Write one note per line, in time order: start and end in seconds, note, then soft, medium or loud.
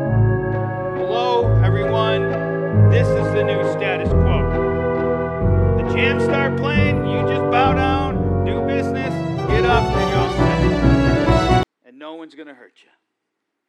0.00 0.11 C#3 soft
0.00 0.11 G#3 soft
0.00 1.38 C#4 medium
0.00 0.11 E4 soft
0.00 0.11 G#4 soft
0.00 0.97 C#5 soft
0.00 1.38 C#5 soft
0.09 0.44 A1 medium
0.09 1.41 A2 soft
0.09 0.44 A2 medium
0.09 1.42 F#3 soft
0.09 1.44 F#4 soft
0.09 1.42 F#4 medium
0.31 2.77 A3 soft
0.53 0.86 C#4 soft
0.53 0.86 F#4 soft
0.53 1.44 F#4 soft
0.53 0.87 C#5 soft
0.76 1.19 A4 soft
0.97 1.31 C#4 medium
0.97 1.30 F#4 soft
0.97 1.31 C#5 medium
0.97 2.30 C#5 soft
1.20 2.07 A4 soft
1.42 1.77 A1 medium
1.42 1.77 A2 medium
1.42 2.77 A2 medium
1.42 2.73 E3 medium
1.42 2.73 C#4 medium
1.42 2.77 G4 medium
1.42 2.73 G4 medium
1.42 2.72 C#5 medium
1.64 2.77 E3 soft
1.85 2.19 C#4 soft
1.85 2.77 G4 soft
1.85 2.19 G4 medium
1.85 2.19 E5 medium
2.08 2.52 A4 soft
2.30 2.64 C#4 medium
2.30 2.64 G4 medium
2.30 2.77 C#5 soft
2.30 2.63 E5 medium
2.53 2.77 A4 soft
2.75 3.10 G#1 medium
2.75 3.10 G#2 medium
2.75 4.11 G#2 medium
2.75 4.06 D#3 medium
2.75 4.06 C4 medium
2.75 4.06 G#4 medium
2.75 4.09 G#4 medium
2.75 3.80 C5 medium
2.98 4.11 D#3 soft
3.19 3.53 D#4 medium
3.19 3.53 G#4 medium
3.19 4.11 G#4 soft
3.19 3.52 C5 medium
3.42 3.85 C5 soft
3.64 3.98 D#4 medium
3.64 3.98 G#4 medium
3.64 3.98 C5 medium
3.64 4.10 D#5 soft
3.87 4.10 C5 medium
4.09 4.44 E1 medium
4.09 5.43 E2 medium
4.09 4.44 E2 medium
4.09 6.58 E3 medium
4.09 5.25 B3 medium
4.09 5.25 G4 medium
4.09 5.43 G4 medium
4.09 5.38 B4 medium
4.31 5.43 B2 soft
4.52 4.86 E4 medium
4.52 5.43 G4 medium
4.52 4.86 G4 medium
4.52 4.85 B4 medium
4.74 5.18 B4 soft
4.96 5.30 E4 medium
4.96 5.31 G4 medium
4.96 5.30 B4 medium
4.96 6.29 E5 soft
5.19 5.43 B4 soft
5.41 5.77 F#1 medium
5.41 5.77 F#2 medium
5.41 6.77 F#2 medium
5.41 6.73 A#3 medium
5.41 6.73 E4 medium
5.41 6.58 F#4 medium
5.41 6.76 A#4 medium
5.63 6.77 C#3 soft
5.85 6.19 E4 soft
5.85 6.77 F#4 medium
5.85 6.19 F#4 medium
5.85 6.19 A#4 medium
6.08 6.52 A#4 soft
6.30 6.64 E4 medium
6.30 6.64 F#4 medium
6.30 6.64 A#4 medium
6.30 6.77 E5 soft
6.53 6.77 A#4 soft
6.75 7.11 G1 medium
6.75 7.67 G2 medium
6.75 7.11 G2 medium
6.75 8.12 D3 soft
6.75 7.64 B3 medium
6.75 8.08 D4 medium
6.75 8.08 G4 medium
6.75 7.80 B4 medium
6.97 7.67 D3 soft
7.19 7.53 D4 soft
7.19 7.86 G4 soft
7.19 7.54 G4 soft
7.19 7.53 B4 soft
7.42 7.87 B4 soft
7.64 8.01 E1 soft
7.64 8.12 E2 soft
7.64 8.01 E2 medium
7.64 8.10 G3 soft
7.64 7.99 D4 soft
7.64 7.99 G4 soft
7.64 7.99 B4 soft
7.87 8.12 G4 soft
7.87 8.13 B4 soft
8.10 8.47 F#1 medium
8.10 9.50 F#2 soft
8.10 8.47 F#2 soft
8.10 9.25 C#3 soft
8.10 9.00 A#3 soft
8.10 9.00 C#4 soft
8.10 9.00 F#4 soft
8.10 9.01 A#4 soft
8.34 9.50 C#3 soft
8.57 8.91 C#4 soft
8.57 9.38 F#4 soft
8.57 8.91 F#4 soft
8.57 8.91 A#4 soft
8.80 9.24 A#4 soft
9.02 9.34 E3 medium
9.02 9.37 C#4 soft
9.02 9.34 E4 medium
9.02 9.37 F#4 soft
9.02 9.36 A#4 soft
9.02 9.50 C#5 soft
9.02 9.34 E5 soft
9.02 9.35 E5 soft
9.25 9.50 A#4 soft
9.30 10.63 B2 soft
9.34 9.48 G3 soft
9.34 10.77 D4 soft
9.34 9.47 G4 medium
9.34 9.42 G5 soft
9.34 9.48 G5 soft
9.39 10.72 F#4 soft
9.43 10.82 B4 soft
9.48 9.56 B1 medium
9.48 9.56 B2 medium
9.48 9.71 F#3 medium
9.48 9.56 D4 soft
9.48 9.70 F#4 medium
9.48 9.56 F#4 medium
9.48 9.90 F#5 medium
9.48 9.56 F#5 medium
9.48 9.55 F#5 medium
9.70 9.79 B1 soft
9.70 9.79 B2 soft
9.70 9.81 A3 medium
9.70 9.79 D4 soft
9.70 9.79 F#4 soft
9.70 9.80 A4 medium
9.70 9.93 A5 medium
9.70 9.77 A5 medium
9.92 10.01 B1 medium
9.92 10.01 B2 soft
9.92 10.10 F#3 soft
9.92 10.26 G3 medium
9.92 10.02 D4 soft
9.92 10.02 F#4 soft
9.92 10.26 G4 medium
9.92 10.82 D5 medium
9.92 10.09 D5 soft
9.92 10.26 G5 medium
9.92 10.27 G5 medium
10.15 10.23 B1 soft
10.15 10.23 B2 medium
10.15 10.24 D4 soft
10.15 10.24 F#4 soft
10.26 10.38 F#3 medium
10.26 10.32 F#4 medium
10.26 10.38 F#5 medium
10.26 10.32 F#5 medium
10.37 10.46 B1 medium
10.37 10.46 B2 medium
10.37 10.70 E3 medium
10.37 10.54 F#3 medium
10.37 10.46 D4 medium
10.37 10.73 E4 medium
10.37 10.46 F#4 medium
10.37 10.54 D5 medium
10.37 10.71 E5 medium
10.37 10.72 E5 medium
10.60 10.68 B1 medium
10.60 10.68 B2 medium
10.60 10.68 D4 medium
10.60 10.69 F#4 soft
10.64 11.63 B2 medium
10.69 10.82 D3 medium
10.69 10.81 D4 medium
10.69 11.63 E4 soft
10.69 10.83 D5 medium
10.73 11.63 F#4 soft
10.78 11.17 C#4 medium
10.78 11.63 A#4 soft
10.82 10.90 B1 medium
10.82 10.91 B2 medium
10.82 11.16 C#3 medium
10.82 10.91 E4 medium
10.82 10.91 F#4 medium
10.82 11.16 C#5 medium
10.82 11.26 E5 medium
11.05 11.13 B1 medium
11.05 11.13 B2 medium
11.05 11.13 E4 soft
11.05 11.13 F#4 medium
11.16 11.21 D3 medium
11.16 11.26 D4 medium
11.16 11.27 D5 medium
11.27 11.35 B1 medium
11.27 11.36 B2 medium
11.27 11.49 E3 medium
11.27 11.44 F#3 medium
11.27 11.37 E4 loud
11.27 11.36 E4 medium
11.27 11.36 F#4 medium
11.27 11.44 E5 medium
11.27 11.49 E5 medium
11.27 11.50 E5 medium
11.27 11.63 F#5 medium
11.49 11.57 B1 medium
11.49 11.58 B2 medium
11.49 11.60 F#3 medium
11.49 11.58 E4 medium
11.49 11.59 F#4 medium
11.49 11.58 F#4 medium
11.49 11.63 F#5 medium
11.49 11.58 F#5 medium